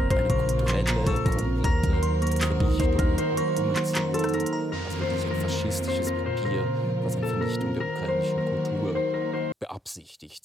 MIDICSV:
0, 0, Header, 1, 9, 480
1, 0, Start_track
1, 0, Key_signature, -5, "minor"
1, 0, Tempo, 384615
1, 130, Time_signature, 4, 2, 24, 8
1, 11883, End_track
2, 0, Start_track
2, 0, Title_t, "Synth bell"
2, 0, Program_c, 0, 98
2, 371, Note_on_c, 0, 85, 79
2, 822, Note_off_c, 0, 85, 0
2, 851, Note_on_c, 0, 84, 76
2, 1079, Note_off_c, 0, 84, 0
2, 1092, Note_on_c, 0, 82, 91
2, 1319, Note_off_c, 0, 82, 0
2, 1330, Note_on_c, 0, 85, 90
2, 2007, Note_off_c, 0, 85, 0
2, 2050, Note_on_c, 0, 82, 115
2, 2501, Note_off_c, 0, 82, 0
2, 2529, Note_on_c, 0, 84, 91
2, 2758, Note_off_c, 0, 84, 0
2, 2770, Note_on_c, 0, 85, 83
2, 2998, Note_off_c, 0, 85, 0
2, 3010, Note_on_c, 0, 87, 85
2, 3687, Note_off_c, 0, 87, 0
2, 3730, Note_on_c, 0, 89, 87
2, 3958, Note_off_c, 0, 89, 0
2, 4210, Note_on_c, 0, 85, 96
2, 4661, Note_off_c, 0, 85, 0
2, 4690, Note_on_c, 0, 84, 88
2, 4918, Note_off_c, 0, 84, 0
2, 4929, Note_on_c, 0, 82, 82
2, 5158, Note_off_c, 0, 82, 0
2, 5170, Note_on_c, 0, 84, 84
2, 5621, Note_off_c, 0, 84, 0
2, 5649, Note_on_c, 0, 82, 105
2, 5878, Note_off_c, 0, 82, 0
2, 11883, End_track
3, 0, Start_track
3, 0, Title_t, "Harp"
3, 0, Program_c, 1, 46
3, 0, Note_on_c, 1, 70, 81
3, 0, Note_on_c, 1, 72, 79
3, 125, Note_off_c, 1, 72, 0
3, 130, Note_on_c, 1, 72, 91
3, 365, Note_off_c, 1, 70, 0
3, 370, Note_on_c, 1, 70, 81
3, 1337, Note_on_c, 1, 69, 87
3, 1411, Note_off_c, 1, 70, 0
3, 1566, Note_on_c, 1, 70, 81
3, 1641, Note_off_c, 1, 69, 0
3, 2052, Note_off_c, 1, 70, 0
3, 2057, Note_on_c, 1, 70, 103
3, 2401, Note_off_c, 1, 72, 0
3, 2406, Note_on_c, 1, 72, 72
3, 2768, Note_off_c, 1, 70, 0
3, 2773, Note_on_c, 1, 70, 75
3, 3487, Note_off_c, 1, 72, 0
3, 3492, Note_on_c, 1, 72, 81
3, 3718, Note_off_c, 1, 70, 0
3, 3723, Note_on_c, 1, 70, 76
3, 3965, Note_off_c, 1, 72, 0
3, 3970, Note_on_c, 1, 72, 94
3, 4207, Note_off_c, 1, 70, 0
3, 4212, Note_on_c, 1, 70, 78
3, 5166, Note_on_c, 1, 69, 81
3, 5241, Note_off_c, 1, 70, 0
3, 5415, Note_on_c, 1, 70, 82
3, 5490, Note_off_c, 1, 69, 0
3, 5884, Note_off_c, 1, 70, 0
3, 5889, Note_on_c, 1, 70, 92
3, 6250, Note_off_c, 1, 72, 0
3, 6255, Note_on_c, 1, 72, 71
3, 6617, Note_off_c, 1, 70, 0
3, 6622, Note_on_c, 1, 70, 73
3, 7330, Note_off_c, 1, 72, 0
3, 7335, Note_on_c, 1, 72, 77
3, 7569, Note_off_c, 1, 70, 0
3, 7574, Note_on_c, 1, 70, 76
3, 7805, Note_off_c, 1, 72, 0
3, 7810, Note_on_c, 1, 72, 87
3, 8045, Note_off_c, 1, 70, 0
3, 8050, Note_on_c, 1, 70, 76
3, 9017, Note_on_c, 1, 69, 79
3, 9091, Note_off_c, 1, 70, 0
3, 9246, Note_on_c, 1, 70, 80
3, 9320, Note_off_c, 1, 69, 0
3, 9733, Note_off_c, 1, 70, 0
3, 9738, Note_on_c, 1, 70, 96
3, 10081, Note_off_c, 1, 72, 0
3, 10086, Note_on_c, 1, 72, 67
3, 10449, Note_off_c, 1, 70, 0
3, 10454, Note_on_c, 1, 70, 72
3, 11166, Note_off_c, 1, 72, 0
3, 11171, Note_on_c, 1, 72, 76
3, 11398, Note_off_c, 1, 70, 0
3, 11403, Note_on_c, 1, 70, 70
3, 11644, Note_off_c, 1, 72, 0
3, 11649, Note_on_c, 1, 72, 93
3, 11883, Note_off_c, 1, 70, 0
3, 11883, Note_off_c, 1, 72, 0
3, 11883, End_track
4, 0, Start_track
4, 0, Title_t, "String section"
4, 0, Program_c, 2, 48
4, 0, Note_on_c, 2, 60, 74
4, 129, Note_on_c, 2, 49, 80
4, 130, Note_on_c, 2, 65, 75
4, 130, Note_on_c, 2, 70, 86
4, 2011, Note_off_c, 2, 60, 0
4, 2031, Note_off_c, 2, 49, 0
4, 2031, Note_off_c, 2, 65, 0
4, 2049, Note_on_c, 2, 58, 77
4, 2049, Note_on_c, 2, 66, 74
4, 2050, Note_on_c, 2, 51, 79
4, 5840, Note_off_c, 2, 70, 0
4, 5851, Note_off_c, 2, 58, 0
4, 5852, Note_off_c, 2, 51, 0
4, 5852, Note_off_c, 2, 66, 0
4, 5890, Note_on_c, 2, 51, 75
4, 5890, Note_on_c, 2, 60, 68
4, 5890, Note_on_c, 2, 65, 71
4, 5890, Note_on_c, 2, 70, 85
4, 7791, Note_off_c, 2, 51, 0
4, 7791, Note_off_c, 2, 70, 0
4, 7811, Note_on_c, 2, 49, 75
4, 7811, Note_on_c, 2, 70, 83
4, 9692, Note_off_c, 2, 60, 0
4, 9692, Note_off_c, 2, 65, 0
4, 9712, Note_off_c, 2, 49, 0
4, 9731, Note_on_c, 2, 51, 76
4, 9731, Note_on_c, 2, 58, 67
4, 9731, Note_on_c, 2, 66, 68
4, 11883, Note_off_c, 2, 51, 0
4, 11883, Note_off_c, 2, 58, 0
4, 11883, Note_off_c, 2, 66, 0
4, 11883, Note_off_c, 2, 70, 0
4, 11883, End_track
5, 0, Start_track
5, 0, Title_t, "Tine electric piano"
5, 0, Program_c, 3, 4
5, 0, Control_c, 3, 64, 127
5, 0, Note_on_c, 3, 41, 83
5, 0, Note_on_c, 3, 51, 79
5, 0, Note_on_c, 3, 53, 85
5, 0, Note_on_c, 3, 58, 85
5, 0, Note_on_c, 3, 60, 96
5, 130, Note_off_c, 3, 41, 0
5, 130, Note_off_c, 3, 58, 0
5, 130, Note_off_c, 3, 60, 0
5, 130, Note_on_c, 3, 46, 97
5, 132, Note_off_c, 3, 53, 0
5, 144, Control_c, 3, 64, 0
5, 150, Note_off_c, 3, 51, 0
5, 362, Control_c, 3, 64, 127
5, 370, Note_on_c, 3, 49, 90
5, 596, Note_off_c, 3, 46, 0
5, 611, Note_on_c, 3, 46, 84
5, 850, Note_on_c, 3, 53, 85
5, 1076, Note_off_c, 3, 46, 0
5, 1091, Note_on_c, 3, 46, 89
5, 1331, Note_on_c, 3, 58, 88
5, 1553, Note_off_c, 3, 46, 0
5, 1568, Note_on_c, 3, 46, 87
5, 1570, Note_off_c, 3, 49, 0
5, 1812, Note_on_c, 3, 60, 89
5, 2049, Note_off_c, 3, 46, 0
5, 2049, Note_on_c, 3, 51, 101
5, 2050, Note_off_c, 3, 53, 0
5, 2051, Note_off_c, 3, 58, 0
5, 2051, Note_off_c, 3, 60, 0
5, 2068, Control_c, 3, 64, 0
5, 2287, Note_on_c, 3, 54, 89
5, 2302, Control_c, 3, 64, 127
5, 2515, Note_off_c, 3, 51, 0
5, 2530, Note_on_c, 3, 51, 84
5, 2768, Note_on_c, 3, 58, 87
5, 2994, Note_off_c, 3, 51, 0
5, 3009, Note_on_c, 3, 51, 98
5, 3250, Note_on_c, 3, 63, 77
5, 3476, Note_off_c, 3, 51, 0
5, 3489, Note_off_c, 3, 54, 0
5, 3491, Note_on_c, 3, 51, 92
5, 3731, Note_on_c, 3, 75, 84
5, 3953, Note_off_c, 3, 51, 0
5, 3968, Note_on_c, 3, 51, 101
5, 3969, Note_off_c, 3, 58, 0
5, 4211, Note_on_c, 3, 54, 83
5, 4435, Note_off_c, 3, 51, 0
5, 4450, Note_off_c, 3, 63, 0
5, 4450, Note_on_c, 3, 51, 84
5, 4688, Note_on_c, 3, 58, 88
5, 4916, Note_off_c, 3, 51, 0
5, 4930, Note_off_c, 3, 75, 0
5, 4930, Note_on_c, 3, 51, 87
5, 5167, Note_on_c, 3, 63, 85
5, 5394, Note_off_c, 3, 51, 0
5, 5409, Note_on_c, 3, 51, 85
5, 5411, Note_off_c, 3, 54, 0
5, 5650, Note_on_c, 3, 75, 94
5, 5889, Note_off_c, 3, 58, 0
5, 5889, Note_off_c, 3, 63, 0
5, 5890, Note_off_c, 3, 51, 0
5, 5890, Note_off_c, 3, 75, 0
5, 5890, Note_on_c, 3, 41, 87
5, 5908, Control_c, 3, 64, 0
5, 6099, Control_c, 3, 64, 127
5, 6129, Note_on_c, 3, 51, 78
5, 6352, Note_off_c, 3, 41, 0
5, 6367, Note_on_c, 3, 41, 81
5, 6611, Note_on_c, 3, 53, 81
5, 6835, Note_off_c, 3, 41, 0
5, 6850, Note_on_c, 3, 41, 86
5, 7090, Note_on_c, 3, 58, 80
5, 7314, Note_off_c, 3, 41, 0
5, 7329, Note_on_c, 3, 41, 79
5, 7330, Note_off_c, 3, 51, 0
5, 7569, Note_on_c, 3, 60, 89
5, 7810, Note_off_c, 3, 41, 0
5, 7810, Note_off_c, 3, 58, 0
5, 7810, Note_off_c, 3, 60, 0
5, 7811, Note_off_c, 3, 53, 0
5, 7811, Note_on_c, 3, 46, 93
5, 7828, Control_c, 3, 64, 0
5, 8050, Note_on_c, 3, 49, 85
5, 8062, Control_c, 3, 64, 127
5, 8275, Note_off_c, 3, 46, 0
5, 8290, Note_on_c, 3, 46, 77
5, 8530, Note_on_c, 3, 53, 82
5, 8756, Note_off_c, 3, 46, 0
5, 8771, Note_on_c, 3, 46, 84
5, 9012, Note_on_c, 3, 58, 84
5, 9233, Note_off_c, 3, 46, 0
5, 9248, Note_on_c, 3, 46, 83
5, 9250, Note_off_c, 3, 49, 0
5, 9491, Note_on_c, 3, 60, 89
5, 9729, Note_off_c, 3, 46, 0
5, 9729, Note_on_c, 3, 51, 93
5, 9730, Note_off_c, 3, 53, 0
5, 9731, Note_off_c, 3, 58, 0
5, 9731, Note_off_c, 3, 60, 0
5, 9747, Control_c, 3, 64, 0
5, 9968, Note_on_c, 3, 54, 83
5, 9970, Control_c, 3, 64, 127
5, 10194, Note_off_c, 3, 51, 0
5, 10209, Note_on_c, 3, 51, 79
5, 10449, Note_on_c, 3, 58, 81
5, 10674, Note_off_c, 3, 51, 0
5, 10689, Note_on_c, 3, 51, 92
5, 10930, Note_on_c, 3, 63, 76
5, 11156, Note_off_c, 3, 51, 0
5, 11169, Note_off_c, 3, 54, 0
5, 11171, Note_on_c, 3, 51, 88
5, 11411, Note_on_c, 3, 75, 80
5, 11634, Note_off_c, 3, 51, 0
5, 11649, Note_off_c, 3, 58, 0
5, 11649, Note_on_c, 3, 51, 93
5, 11883, Note_off_c, 3, 51, 0
5, 11883, Note_off_c, 3, 63, 0
5, 11883, Note_off_c, 3, 75, 0
5, 11883, End_track
6, 0, Start_track
6, 0, Title_t, "808-style bass"
6, 0, Program_c, 4, 38
6, 131, Note_on_c, 4, 34, 111
6, 361, Note_off_c, 4, 34, 0
6, 370, Note_on_c, 4, 34, 105
6, 1292, Note_off_c, 4, 34, 0
6, 1330, Note_on_c, 4, 34, 110
6, 1561, Note_off_c, 4, 34, 0
6, 1571, Note_on_c, 4, 34, 106
6, 2031, Note_off_c, 4, 34, 0
6, 2050, Note_on_c, 4, 39, 115
6, 2281, Note_off_c, 4, 39, 0
6, 2291, Note_on_c, 4, 39, 110
6, 3212, Note_off_c, 4, 39, 0
6, 3250, Note_on_c, 4, 37, 107
6, 3480, Note_off_c, 4, 37, 0
6, 3491, Note_on_c, 4, 39, 107
6, 3721, Note_off_c, 4, 39, 0
6, 3731, Note_on_c, 4, 39, 105
6, 3961, Note_off_c, 4, 39, 0
6, 11883, End_track
7, 0, Start_track
7, 0, Title_t, "Downlifter"
7, 0, Program_c, 5, 103
7, 5890, Note_on_c, 5, 60, 77
7, 9730, Note_off_c, 5, 60, 0
7, 11883, End_track
8, 0, Start_track
8, 0, Title_t, "Swell"
8, 0, Program_c, 6, 103
8, 11650, Note_on_c, 6, 60, 79
8, 11883, Note_off_c, 6, 60, 0
8, 11883, End_track
9, 0, Start_track
9, 0, Title_t, "Drums"
9, 130, Note_on_c, 9, 36, 112
9, 131, Note_on_c, 9, 42, 83
9, 255, Note_off_c, 9, 36, 0
9, 255, Note_off_c, 9, 42, 0
9, 370, Note_on_c, 9, 42, 74
9, 371, Note_on_c, 9, 36, 90
9, 495, Note_off_c, 9, 36, 0
9, 495, Note_off_c, 9, 42, 0
9, 610, Note_on_c, 9, 42, 93
9, 735, Note_off_c, 9, 42, 0
9, 849, Note_on_c, 9, 39, 91
9, 850, Note_on_c, 9, 42, 88
9, 974, Note_off_c, 9, 39, 0
9, 975, Note_off_c, 9, 42, 0
9, 1089, Note_on_c, 9, 39, 126
9, 1090, Note_on_c, 9, 42, 92
9, 1214, Note_off_c, 9, 39, 0
9, 1214, Note_off_c, 9, 42, 0
9, 1330, Note_on_c, 9, 36, 98
9, 1330, Note_on_c, 9, 42, 75
9, 1450, Note_off_c, 9, 42, 0
9, 1450, Note_on_c, 9, 42, 44
9, 1454, Note_off_c, 9, 36, 0
9, 1570, Note_off_c, 9, 42, 0
9, 1570, Note_on_c, 9, 42, 46
9, 1571, Note_on_c, 9, 36, 98
9, 1650, Note_off_c, 9, 42, 0
9, 1650, Note_on_c, 9, 42, 64
9, 1696, Note_off_c, 9, 36, 0
9, 1730, Note_off_c, 9, 42, 0
9, 1730, Note_on_c, 9, 42, 82
9, 1855, Note_off_c, 9, 42, 0
9, 2050, Note_on_c, 9, 36, 107
9, 2050, Note_on_c, 9, 42, 84
9, 2175, Note_off_c, 9, 36, 0
9, 2175, Note_off_c, 9, 42, 0
9, 2290, Note_on_c, 9, 36, 92
9, 2290, Note_on_c, 9, 42, 75
9, 2415, Note_off_c, 9, 36, 0
9, 2415, Note_off_c, 9, 42, 0
9, 2530, Note_on_c, 9, 42, 97
9, 2655, Note_off_c, 9, 42, 0
9, 2770, Note_on_c, 9, 42, 50
9, 2830, Note_off_c, 9, 42, 0
9, 2830, Note_on_c, 9, 42, 63
9, 2890, Note_off_c, 9, 42, 0
9, 2890, Note_on_c, 9, 42, 74
9, 2950, Note_off_c, 9, 42, 0
9, 2950, Note_on_c, 9, 42, 86
9, 3009, Note_on_c, 9, 39, 126
9, 3010, Note_off_c, 9, 42, 0
9, 3010, Note_on_c, 9, 42, 96
9, 3133, Note_off_c, 9, 39, 0
9, 3134, Note_off_c, 9, 42, 0
9, 3250, Note_on_c, 9, 36, 94
9, 3374, Note_off_c, 9, 36, 0
9, 3490, Note_on_c, 9, 42, 78
9, 3491, Note_on_c, 9, 36, 95
9, 3615, Note_off_c, 9, 42, 0
9, 3616, Note_off_c, 9, 36, 0
9, 3730, Note_on_c, 9, 42, 80
9, 3731, Note_on_c, 9, 36, 106
9, 3854, Note_off_c, 9, 42, 0
9, 3856, Note_off_c, 9, 36, 0
9, 3970, Note_on_c, 9, 42, 84
9, 4095, Note_off_c, 9, 42, 0
9, 4210, Note_on_c, 9, 42, 74
9, 4335, Note_off_c, 9, 42, 0
9, 4450, Note_on_c, 9, 42, 92
9, 4575, Note_off_c, 9, 42, 0
9, 4689, Note_on_c, 9, 39, 90
9, 4690, Note_on_c, 9, 42, 89
9, 4814, Note_off_c, 9, 39, 0
9, 4815, Note_off_c, 9, 42, 0
9, 4929, Note_on_c, 9, 39, 125
9, 4930, Note_on_c, 9, 42, 94
9, 5054, Note_off_c, 9, 39, 0
9, 5055, Note_off_c, 9, 42, 0
9, 5170, Note_on_c, 9, 42, 75
9, 5231, Note_off_c, 9, 42, 0
9, 5231, Note_on_c, 9, 42, 64
9, 5291, Note_off_c, 9, 42, 0
9, 5291, Note_on_c, 9, 37, 93
9, 5291, Note_on_c, 9, 42, 51
9, 5351, Note_off_c, 9, 42, 0
9, 5351, Note_on_c, 9, 42, 43
9, 5411, Note_off_c, 9, 42, 0
9, 5411, Note_on_c, 9, 42, 50
9, 5416, Note_off_c, 9, 37, 0
9, 5491, Note_off_c, 9, 42, 0
9, 5491, Note_on_c, 9, 42, 63
9, 5571, Note_off_c, 9, 42, 0
9, 5571, Note_on_c, 9, 42, 84
9, 5695, Note_off_c, 9, 42, 0
9, 11883, End_track
0, 0, End_of_file